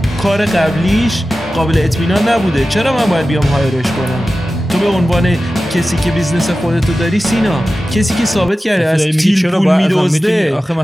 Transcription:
0.04 picked electric bass E1, distorted electric guitar E2 B2 E3, kick, crash
0.25 muted distorted electric guitar stroke, muted picked electric bass stroke, muted overdriven electric guitar stroke, closed hi-hat
0.45 picked electric bass F#1, distorted electric guitar F#2 C#3 F#3, snare, closed hi-hat, tambourine
0.57 snare
0.66 closed hi-hat
0.88 picked electric bass E1, distorted electric guitar E2 B2 E3, kick, closed hi-hat
1.09 picked electric bass E1, distorted electric guitar E2 B2, closed hi-hat
1.31 picked electric bass D2, distorted electric guitar D3 A3 D4, snare, closed hi-hat, tambourine
1.51 picked electric bass E1, distorted electric guitar E2 B2, closed hi-hat
1.74 picked electric bass E1, distorted electric guitar E2 B2, kick, closed hi-hat
1.94 picked electric bass E1, distorted electric guitar E2 B2 E3, closed hi-hat
2.15 picked electric bass D2, distorted electric guitar D3 A3 D4, snare, closed hi-hat, tambourine
2.35 picked electric bass E1, distorted electric guitar E2 B2 E3, closed hi-hat
2.56 picked electric bass D2, distorted electric guitar D3 A3 D4, kick, closed hi-hat
2.78 closed hi-hat
2.98 snare, closed hi-hat, tambourine
3.20 picked electric bass E1, distorted electric guitar E2 B2, closed hi-hat
3.42 picked electric bass E1, distorted electric guitar E2 B2 E3, kick, crash
3.64 muted distorted electric guitar stroke, muted overdriven electric guitar stroke, muted picked electric bass stroke, closed hi-hat
3.84 picked electric bass F#1, distorted electric guitar F#2 C#3 F#3, snare, closed hi-hat, tambourine
4.07 closed hi-hat
4.26 picked electric bass E1, distorted electric guitar E2 B2 E3, kick, closed hi-hat
4.48 picked electric bass E1, distorted electric guitar E2 B2, closed hi-hat
4.70 picked electric bass D2, distorted electric guitar D3 A3 D4, snare, closed hi-hat, tambourine
4.92 picked electric bass E1, distorted electric guitar E2 B2, closed hi-hat
5.12 picked electric bass E1, distorted electric guitar E2 B2, kick, closed hi-hat
5.33 picked electric bass E1, distorted electric guitar E2 B2 E3, closed hi-hat
5.55 picked electric bass D2, distorted electric guitar D3 A3 D4, snare, closed hi-hat, tambourine
5.76 picked electric bass E1, distorted electric guitar E2 B2 E3, closed hi-hat
5.96 picked electric bass D2, distorted electric guitar D3 A3 D4, kick, closed hi-hat
6.19 closed hi-hat
6.40 snare, closed hi-hat, tambourine
6.61 picked electric bass E1, distorted electric guitar E2 B2, closed hi-hat
6.82 picked electric bass E1, distorted electric guitar E2 B2 E3, kick, crash
7.03 muted distorted electric guitar stroke, muted picked electric bass stroke, muted overdriven electric guitar stroke, closed hi-hat
7.24 picked electric bass F#1, distorted electric guitar F#2 C#3 F#3, snare, closed hi-hat, tambourine
7.45 closed hi-hat
7.66 picked electric bass E1, distorted electric guitar E2 B2 E3, kick, closed hi-hat
7.89 picked electric bass E1, distorted electric guitar E2 B2, closed hi-hat
8.10 picked electric bass D2, distorted electric guitar D3 A3 D4, snare, closed hi-hat, tambourine
8.30 picked electric bass E1, distorted electric guitar E2 B2, closed hi-hat

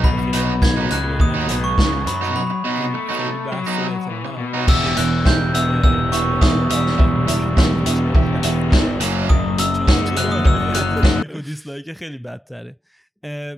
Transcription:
0.04 picked electric bass B1, overdriven electric guitar B2, glockenspiel B5, kick
0.18 muted overdriven electric guitar stroke
0.33 overdriven electric guitar F#3 B3 D#4, closed hi-hat
0.62 glockenspiel G#6, muted overdriven electric guitar stroke, kick, snare
0.76 overdriven electric guitar F#3 B3 D#4
0.90 picked electric bass C#2, overdriven electric guitar C#3, glockenspiel F#6, closed hi-hat
1.19 picked electric bass D#2, overdriven electric guitar D#3, glockenspiel D#6, muted overdriven electric guitar stroke, kick
1.34 overdriven electric guitar F#3 B3 D#4
1.49 picked electric bass B1, overdriven electric guitar B2, closed hi-hat
1.64 glockenspiel C#6
1.78 picked electric bass C#2, overdriven electric guitar C#3, kick, snare
1.92 muted overdriven electric guitar stroke
2.06 picked electric bass F#2, overdriven electric guitar F#3, glockenspiel B5, closed hi-hat
2.21 overdriven electric guitar F#3 B3 D#4
2.36 glockenspiel B5
2.50 muted overdriven electric guitar stroke
2.64 overdriven electric guitar B2 F#3 B3 D#4
2.94 overdriven electric guitar A3, muted overdriven electric guitar stroke
3.09 overdriven electric guitar F#3 B3 D#4
3.52 overdriven electric guitar F#3, muted overdriven electric guitar stroke
3.67 overdriven electric guitar F#3 B3 D#4
4.10 overdriven electric guitar E3
4.25 muted overdriven electric guitar stroke
4.37 overdriven electric guitar B2
4.54 overdriven electric guitar F#3 B3 D#4
4.67 picked electric bass E1, overdriven electric guitar E2 B3 E4 G4, glockenspiel E6, kick, crash
4.96 picked electric bass E1, overdriven electric guitar B3 E4, glockenspiel F#6, closed hi-hat
5.25 picked electric bass E1, overdriven electric guitar B3 E4 G4, glockenspiel G6, kick, snare
5.54 overdriven electric guitar B3 E4, glockenspiel E6, closed hi-hat
5.83 picked electric bass E1, overdriven electric guitar B3 E4 G4, glockenspiel E6, kick
6.12 overdriven electric guitar B3 E4, glockenspiel C#6, closed hi-hat
6.41 picked electric bass E1, overdriven electric guitar E3 B3 E4, glockenspiel D#6, kick, snare
6.69 picked electric bass E1, overdriven electric guitar G3 B3 E4, glockenspiel E6, closed hi-hat
6.86 snare
6.98 picked electric bass E1, overdriven electric guitar E2 B3 E4, kick
7.27 picked electric bass E1, overdriven electric guitar B3 E4, closed hi-hat
7.57 picked electric bass E1, overdriven electric guitar B3 E4 G4, kick, snare
7.85 picked electric bass E1, overdriven electric guitar B3 E4, closed hi-hat
8.14 picked electric bass E1, overdriven electric guitar B3 E4 G4, kick
8.43 picked electric bass E1, overdriven electric guitar B3 E4, closed hi-hat
8.72 picked electric bass G1, overdriven electric guitar E3 B3 E4, kick, snare
9.00 picked electric bass F#1, overdriven electric guitar F#2 F#3 A#3 C#4, closed hi-hat
9.29 picked electric bass F#1, overdriven electric guitar F#2 F#3 A#3, glockenspiel D#6, kick
9.58 picked electric bass F#1, overdriven electric guitar F#3 A#3, glockenspiel E6, closed hi-hat
9.87 picked electric bass F#1, overdriven electric guitar F#3 A#3 F#4, kick, snare
10.16 overdriven electric guitar F#3 A#3 C#4, glockenspiel F#6, closed hi-hat
10.32 glockenspiel D#6
10.45 picked electric bass F#1, overdriven electric guitar F#3 A#3 F#4, glockenspiel E6, kick
10.74 overdriven electric guitar F#3 A#3 C#4, glockenspiel F#6, closed hi-hat
11.03 picked electric bass F#1, overdriven electric guitar F#3 A#3, kick, snare

